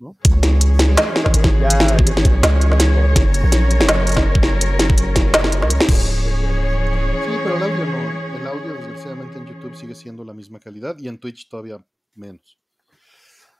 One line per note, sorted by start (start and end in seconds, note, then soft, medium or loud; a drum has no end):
0.25 0.97 C#2 loud
0.25 3.13 E3 medium
0.25 5.84 C#4 medium
0.25 3.13 G#4 medium
0.25 5.84 C#5 medium
0.25 kick loud
0.25 closed hi-hat medium
0.43 snare medium
0.43 closed hi-hat soft
0.61 closed hi-hat medium
0.79 snare medium
0.79 closed hi-hat soft
0.97 snare loud
0.97 closed hi-hat medium
1.16 snare medium
1.26 kick medium
1.26 snare soft
1.34 2.24 G#1 medium
1.34 closed hi-hat medium
1.44 kick loud
1.44 snare medium
1.70 closed hi-hat medium
1.80 snare medium
1.88 closed hi-hat soft
1.99 kick loud
2.07 closed hi-hat medium
2.17 snare medium
2.25 2.42 B1 medium
2.25 kick medium
2.25 closed hi-hat soft
2.43 3.15 C#2 loud
2.43 snare loud
2.43 snare medium
2.43 closed hi-hat medium
2.61 closed hi-hat soft
2.72 snare soft
2.80 snare medium
2.80 closed hi-hat medium
3.16 3.43 F#1 loud
3.16 5.86 F#3 medium
3.16 5.86 A#4 medium
3.16 kick loud
3.16 snare medium
3.16 closed hi-hat medium
3.34 closed hi-hat soft
3.44 3.82 A#1 loud
3.52 snare medium
3.52 closed hi-hat medium
3.71 closed hi-hat soft
3.80 5.64 F#1 medium
3.80 snare medium
3.89 snare loud
3.89 closed hi-hat medium
4.07 closed hi-hat soft
4.09 closed hi-hat soft
4.12 closed hi-hat soft
4.14 kick medium
4.14 snare soft
4.14 snare medium
4.14 closed hi-hat soft
4.35 kick loud
4.43 snare medium
4.61 closed hi-hat medium
4.79 snare medium
4.79 closed hi-hat soft
4.90 kick loud
4.98 closed hi-hat medium
5.16 kick medium
5.16 snare soft
5.16 closed hi-hat soft
5.34 snare loud
5.34 closed hi-hat medium
5.44 snare soft
5.52 closed hi-hat soft
5.62 5.79 C#2 medium
5.62 snare soft
5.70 closed hi-hat medium
5.80 snare medium
5.88 7.12 C#1 loud
5.88 9.73 E3 medium
5.88 9.73 C#4 medium
5.88 9.73 G#4 medium
5.88 9.73 C#5 medium
5.88 kick loud
5.88 crash medium